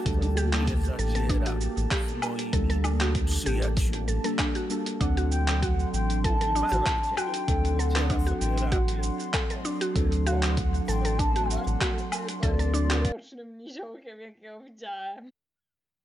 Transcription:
Already playing: G3 A#3 D4 G4 A4 A5
0.05 D2 G3 A#3 D4 A4, kick, closed hi-hat, cabasa
0.22 closed hi-hat, cabasa
0.37 G4, cabasa
0.52 G3 A#3 D4, clap, closed hi-hat, cabasa
0.56 A4
0.67 kick, closed hi-hat, cabasa
0.84 cabasa
0.99 A1 A4, cabasa
1.15 A4, closed hi-hat, cabasa
1.29 D4, kick, closed hi-hat, cabasa
1.46 F#4, closed hi-hat, cabasa
1.61 cabasa
1.77 A1, cabasa
1.91 G4, kick, clap, closed hi-hat, cabasa
2.08 cabasa
2.22 cabasa, low woodblock
2.39 closed hi-hat, cabasa
2.52 D2 G3 A#3 D4 A4, kick, closed hi-hat, cabasa
2.70 A4, closed hi-hat, cabasa
2.84 D4, cabasa, low woodblock
2.99 G3 A#3 D4 F#4, clap, closed hi-hat, cabasa
3.03 A4
3.15 kick, closed hi-hat, cabasa
3.31 closed hi-hat, cabasa
3.46 A1 G4, cabasa
3.62 closed hi-hat, cabasa
3.77 kick, closed hi-hat, cabasa
3.93 closed hi-hat, cabasa
4.08 A1 A4, cabasa
4.24 G3 A#3 D4 A4, closed hi-hat, cabasa
4.39 D4, kick, clap, closed hi-hat, cabasa, low woodblock
4.55 F#4, closed hi-hat, cabasa
4.69 G3 A#3 D4 A4, cabasa
4.86 closed hi-hat, cabasa
5.00 D2 F#3 C4 D4 A4 F#5 C6, kick, closed hi-hat, cabasa
5.17 F#4, closed hi-hat, cabasa
5.31 G5, cabasa
5.46 F#3 C4 D4, clap, closed hi-hat, cabasa
5.51 A4
5.62 F#4 F#5 G5, kick, closed hi-hat, cabasa
5.79 cabasa
5.93 A1 G5, cabasa
6.10 closed hi-hat, cabasa
6.24 A4 A5, kick, closed hi-hat, cabasa
6.41 A4, closed hi-hat, cabasa
6.55 D4, cabasa
6.72 A1 F#4, cabasa
6.86 kick, clap, closed hi-hat, cabasa
7.03 cabasa
7.17 F#4 G5, cabasa, low woodblock
7.34 closed hi-hat, cabasa
7.47 D2 F#3 C4 D4 A4, kick, closed hi-hat, cabasa
7.65 closed hi-hat, cabasa
7.78 A4 F#5, cabasa
7.94 F#3 C4 D4 A4, clap, closed hi-hat, cabasa
7.98 A4
8.10 D4, kick, closed hi-hat, cabasa
8.27 F#4, cabasa
8.40 A1 G5, cabasa
8.58 closed hi-hat, cabasa
8.71 F#4 F#5, kick, closed hi-hat, cabasa
8.88 closed hi-hat, cabasa
9.03 cabasa
9.20 cabasa
9.34 A4, kick, clap, closed hi-hat, cabasa, low woodblock
9.50 A4, closed hi-hat, cabasa
9.65 D4, cabasa
9.81 F#4, closed hi-hat, cabasa
9.95 D2 F#3 C4 D4 A4, kick, closed hi-hat, cabasa
10.12 closed hi-hat, cabasa
10.26 F#4 F#5, cabasa
10.41 F#3 C4 D4 A4, clap, closed hi-hat, cabasa
10.57 kick, closed hi-hat, cabasa
10.74 cabasa
10.88 A1 A4 G5 A5, cabasa
11.05 A4, closed hi-hat, cabasa
11.19 D4 A5, kick, closed hi-hat, cabasa
11.36 F#4, closed hi-hat, cabasa
11.51 F#5, cabasa
11.67 A1, cabasa
11.81 F#4, kick, clap, closed hi-hat, cabasa
11.98 cabasa
12.12 cabasa, low woodblock
12.29 closed hi-hat, cabasa
12.42 D2 F#3 C4 D4 A4 D5, kick, closed hi-hat, cabasa
12.59 A4, closed hi-hat, cabasa
12.74 D4, cabasa
12.88 F#3 C4 D4 F#4, clap, closed hi-hat, cabasa
12.92 A4
13.05 kick, closed hi-hat, cabasa

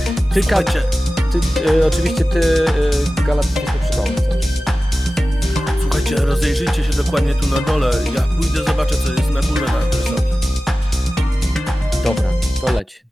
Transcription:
Already playing: D#3 D4 C5 D#6
0.06 A#3, snare, closed hi-hat, shaker
0.17 kick, closed hi-hat, shaker
0.31 G4, high conga, shaker
0.42 C2, open hi-hat, shaker
0.56 C5, closed hi-hat, shaker
0.67 C5, kick, snare, clap, closed hi-hat, high conga, shaker
0.82 shaker
0.92 C2, open hi-hat, shaker
1.06 closed hi-hat, high conga, shaker
1.17 D#3 C4 D4 A#4, kick, closed hi-hat, shaker
1.32 shaker
1.42 C2, snare, open hi-hat, high conga, shaker
1.56 D#3 D4 C5, closed hi-hat, shaker
1.67 D#4, kick, snare, clap, closed hi-hat, shaker
1.81 C5, closed hi-hat, high conga, low conga, shaker
1.92 C2 F4, snare, open hi-hat, low conga, shaker
2.06 A#3, closed hi-hat, shaker
2.17 kick, closed hi-hat, shaker
2.31 G4, high conga, shaker
2.42 C2, open hi-hat, shaker
2.56 closed hi-hat, shaker
2.67 C5, kick, snare, clap, closed hi-hat, high conga, shaker
2.82 snare, shaker
2.92 C2, open hi-hat, shaker
3.06 closed hi-hat, high conga, shaker
3.17 D#3 C4 D4 A#4 G6, kick, closed hi-hat, shaker
3.32 shaker
3.42 C2, open hi-hat, high conga, shaker
3.56 D#3 D4 C5, closed hi-hat, low conga, shaker
3.67 D#4, kick, snare, clap, closed hi-hat, shaker
3.81 D#5, high conga, low conga, shaker
3.92 C2 F4, open hi-hat, low conga, shaker
4.06 A#3 C5, snare, closed hi-hat, shaker
4.17 C5, kick, closed hi-hat, shaker
4.31 G4, high conga, shaker
4.42 C2, open hi-hat, shaker
4.56 closed hi-hat, shaker
4.67 C5, kick, snare, clap, closed hi-hat, high conga, shaker
4.82 shaker
4.92 C2, open hi-hat, shaker
5.06 closed hi-hat, high conga, shaker
5.17 D#3 C4 D4 A#4, kick, closed hi-hat, shaker
5.32 shaker
5.42 C2 G4, snare, open hi-hat, high conga, shaker
5.56 D#3 D4 C5, closed hi-hat, shaker
5.67 D#4, kick, snare, clap, closed hi-hat, shaker
5.81 closed hi-hat, high conga, low conga, shaker
5.92 C2 F4, snare, open hi-hat, low conga, shaker
6.06 A#3 A#4, closed hi-hat, shaker
6.17 kick, closed hi-hat, shaker
6.31 G4, high conga, shaker
6.42 C2, open hi-hat, shaker
6.56 closed hi-hat, shaker
6.67 C5, kick, snare, clap, closed hi-hat, high conga, shaker
6.81 snare, shaker
6.92 C2, open hi-hat, shaker
7.06 closed hi-hat, high conga, shaker
7.17 D#3 C4 D4 A#4 D#6, kick, closed hi-hat, shaker
7.32 shaker
7.42 C2, open hi-hat, high conga, shaker
7.56 D#3 D4 C5, closed hi-hat, low conga, shaker
7.67 D#4, kick, snare, clap, closed hi-hat, shaker
7.81 D#5, high conga, low conga, shaker
7.91 C2 F4, open hi-hat, low conga, shaker
7.93 shaker
8.06 A#3, snare, closed hi-hat, shaker
8.17 G4, kick, closed hi-hat, shaker
8.30 high conga, shaker
8.41 C2, open hi-hat, shaker
8.56 C5, closed hi-hat, shaker
8.66 C5, kick, snare, clap, closed hi-hat, high conga, shaker
8.82 shaker
8.92 C2, open hi-hat, shaker
9.06 closed hi-hat, high conga, shaker
9.17 D#3 C4 D4 A#4, kick, closed hi-hat, shaker
9.32 shaker
9.42 C2, snare, open hi-hat, high conga, shaker
9.56 D#3 D4 C5, closed hi-hat, shaker
9.67 D#4, kick, snare, clap, closed hi-hat, shaker
9.81 C5, closed hi-hat, high conga, low conga, shaker
9.92 C2 F4, snare, open hi-hat, low conga, shaker
10.06 A#3, closed hi-hat, shaker
10.17 G4, kick, closed hi-hat, shaker
10.31 high conga, shaker
10.42 C2, open hi-hat, shaker
10.56 closed hi-hat, shaker
10.67 C5, kick, snare, clap, closed hi-hat, high conga, shaker
10.80 snare, shaker
10.92 C2, open hi-hat, shaker
11.06 closed hi-hat, high conga, shaker
11.17 D#3 C4 D4 A#4 C6, kick, closed hi-hat, shaker
11.32 shaker
11.42 C2, open hi-hat, high conga, shaker
11.56 D#3 D4 C5, closed hi-hat, low conga, shaker
11.67 D#4, kick, snare, clap, closed hi-hat, shaker
11.81 D#5, high conga, low conga, shaker
11.92 C2 F4, open hi-hat, low conga, shaker
12.06 A#3 C5, snare, closed hi-hat, shaker
12.17 G4 C5, kick, closed hi-hat, shaker
12.31 high conga, shaker
12.42 C2, open hi-hat, shaker
12.56 closed hi-hat, shaker
12.67 C5, kick, snare, clap, closed hi-hat, high conga, shaker

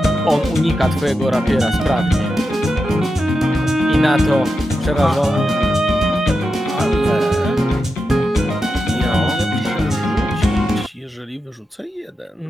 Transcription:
0.03 G#2 D#3 F#3 A#3 C4 F4 D#5, kick, snare, closed hi-hat, shekere
0.17 F3 A#3 C4 F4, closed hi-hat
0.29 F#3 A#3 C4 F4, snare, closed hi-hat, high conga, shekere
0.44 F#3, kick, snare, high conga
0.55 D#3 F#3 A#3 C4 F4, closed hi-hat, high conga, shekere
0.69 F3 A#3 C4 F4, kick, closed hi-hat
0.81 F#2 D#3 F#3 A#3 C4 F4, snare, closed hi-hat, low conga, shekere
0.96 snare, closed hi-hat
1.07 G#2, closed hi-hat, shekere
1.21 C3 A#3 C4 F4, closed hi-hat, low conga
1.33 F#3 A#3 C4 F4, closed hi-hat, high conga, shekere
1.47 G#2 D#3, kick, snare, closed hi-hat, high conga
1.60 F#5, closed hi-hat, shekere
1.73 A#3 C4 F4, kick, snare, low conga
1.80 D#5, low conga
1.84 F#3 A#3 C4 F4, kick, closed hi-hat, shekere
1.90 low conga
1.96 D#3 F#5, muted fingered electric bass stroke, closed hi-hat, low conga
2.07 D#3 F#3 A#3, low conga
2.12 G#2 C4 F4 D#5, kick, closed hi-hat, shekere
2.24 F3 A#3 F4, muted clean electric guitar stroke, closed hi-hat
2.29 B4
2.36 F#3 A#3 C4 F4, snare, closed hi-hat, high conga, shekere
2.49 F#3 G#4, snare, high conga
2.63 D#3 F#3 A#3 C4 F4, closed hi-hat, high conga, shekere
2.67 B4
2.76 F3 A#3 C4 F4, muted fingered electric bass stroke, kick
2.84 G#4
2.88 G#2 D#3 F#3 A#3 C4 F4, closed hi-hat, low conga, shekere
3.01 F#4, snare, closed hi-hat
3.15 F#2 D#4, closed hi-hat, shekere
3.28 C3 A#3 C4 F4, closed hi-hat, high conga
3.35 D#4
3.41 C3 F#3 A#3 C4 D#4 F4, closed hi-hat, high conga, shekere
3.54 D#3, kick, snare, closed hi-hat
3.67 closed hi-hat, shekere
3.79 F#3 A#3 C4 F4, muted fingered electric bass stroke, closed hi-hat, high conga
3.93 C3 F#3 A#3 C4 F4, kick, closed hi-hat, low conga, shekere
4.06 D#3
4.18 G#2 D#3 F#3 A#3 C4 F4, kick, closed hi-hat, shekere
4.32 F3 A#3 C4 F4, closed hi-hat
4.45 F#3 A#3 C4 F4, snare, closed hi-hat, high conga, shekere
4.58 F#3, kick, snare, high conga
4.70 D#3 F#3 A#3 C4 D#4, closed hi-hat, high conga, shekere
4.84 F3 A#3 F4, muted clean electric guitar stroke, kick, closed hi-hat
4.96 F#2 D#3 F#3 A#3 C4 F4, snare, closed hi-hat, low conga, shekere
5.11 snare, closed hi-hat
5.23 G#2 D#5, closed hi-hat, shekere
5.36 C3 A#3 C4 F4, closed hi-hat, low conga
5.48 F#3 A#3 C4 F4, snare, closed hi-hat, high conga, shekere
5.62 G#2 D#3, kick, snare, closed hi-hat
5.74 closed hi-hat, shekere
5.88 F#3 A#3 C4 F4, kick, snare, high conga
6.01 F#3 A#3 C4 D#4 F4, kick, closed hi-hat, low conga, shekere
6.14 F3, muted fingered electric bass stroke, closed hi-hat
6.26 G#2 D#3 F#3 A#3 C4 F4 B4, kick, closed hi-hat, shekere
6.40 F3 A#3 C4 F4 F#4, closed hi-hat
6.53 F#3 A#3 C4 F4, snare, closed hi-hat, high conga, shekere
6.66 F#3, snare
6.78 D#3 F#3 A#3 C4 F4 G#4, closed hi-hat, high conga, shekere
6.92 F3 A#3 C4 F4, muted fingered electric bass stroke, kick
7.05 G#2 D#3 F#3 A#3 C4 F4, closed hi-hat, low conga, shekere
7.20 snare, closed hi-hat
7.31 F#2, closed hi-hat, shekere
7.44 C3 A#3 C4 F4, closed hi-hat, high conga, low conga
7.57 C3 F#3 A#3 C4 F4, closed hi-hat, high conga, shekere
7.70 D#3, kick, snare, closed hi-hat
7.84 closed hi-hat, shekere
7.96 F#3 A#3 C4 F4, muted fingered electric bass stroke, closed hi-hat, high conga
8.09 C3 F#3 A#3 C4 F4 G#4, kick, snare, closed hi-hat, low conga, shekere
8.23 muted clean electric guitar stroke, high conga
8.34 G#2 D#3 F#3 A#3 C4 F4, kick, closed hi-hat, shekere
8.38 B4
8.48 F3 A#3 C4 F4 D#5, snare, closed hi-hat
8.61 F#3 A#3 C4 F4 F#5, snare, closed hi-hat, high conga, shekere
8.75 F#3, kick, snare
8.87 D#3 F3 F#3 A#3 C4 F#5, closed hi-hat, high conga, shekere
9.00 F3 A#3 C4 F4, kick, snare, closed hi-hat
9.12 F#2 D#3 F#3 A#3 C4 F4, closed hi-hat, low conga, shekere
9.27 snare, closed hi-hat
9.39 G#2, closed hi-hat, shekere
9.51 C3 A#3 C4 F4, closed hi-hat, high conga
9.64 F#3 A#3 C4 F4 C5, closed hi-hat, high conga, shekere
9.78 G#2 D#3 D#5, kick, snare, closed hi-hat
9.91 G#4 F5, snare, shekere
10.03 F#3 A#3 C4 F4, high conga
10.16 F#3 A#3 C4 F4 G#5, kick, shekere
10.29 D#3, muted fingered electric bass stroke, floor tom, low conga
10.42 G#2 F#3 G#3 A#3 C4 F4 F#4, kick, crash, shekere
10.56 A#3 C4 F4, kick
10.68 G#2 F3 F#3 A#3 C4 F4, snare, ride bell, high conga, shekere
10.83 muted fingered electric bass stroke, ride bell

